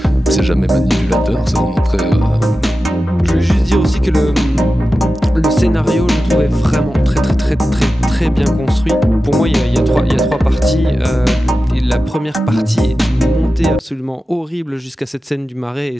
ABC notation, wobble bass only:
X:1
M:4/4
L:1/16
Q:"Swing 16ths" 1/4=139
K:Cdor
V:1 name="Wobble bass" clef=bass
C,,6- C,, B,,,8 z | z3 A,,4 B,,,3 F,,6 | C,,6- C,, B,,,8 z | z3 A,,4 B,,,8 z |
C,,6- C,, B,,,8 z | z3 A,,4 B,,,8 z | C,,6- C,, B,,,8 z | z3 A,,4 B,,,8 z |]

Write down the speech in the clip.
c'est jamais manipulateur. C'est vraiment très. Euh, je vais juste dire aussi que le, scénario, je trouvais vraiment très, très, très, très, très bien construit. Pour moi, il y a, trois, il y a trois parties. Euh, la première partie est une montée absolument horrible jusqu'à cette scène du marais et